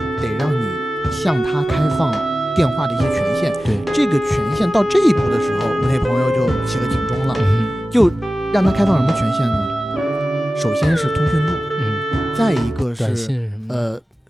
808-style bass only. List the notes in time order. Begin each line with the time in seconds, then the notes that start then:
Already playing: D1
1.05 D1
1.48 E1
1.70 D1
2.57 D1
3.00 E1
3.65 E1
4.31 E1
4.74 F1
5.17 E1
5.83 E1
6.26 G1
6.48 A1
6.91 A1
8.00 A1
8.65 A1
9.52 D1
10.83 D1
11.26 D1
12.13 D1
12.57 D2
12.79 D1